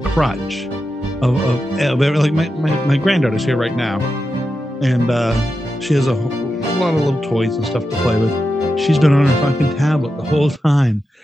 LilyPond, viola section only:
\new Staff \with { instrumentName = "Viola section" } { \time 4/4 \key g \dorian \tempo 4 = 91 <g g'>8 <g g'>8 <g g'>8 <g g'>8 <g g'>8 <g g'>8 r8 <g g'>8 | <g g'>8 <g g'>8 <g g'>8 <g g'>8 <g g'>8 <g g'>8 r8 <g g'>8 | <bes d'>8 <bes d'>8 <bes d'>8 <bes d'>8 <bes d'>8 <bes d'>8 r8 <bes d'>8 | <a f'>8 <a f'>8 <a f'>8 <a f'>8 <a f'>8 <a f'>8 r8 <a f'>8 | }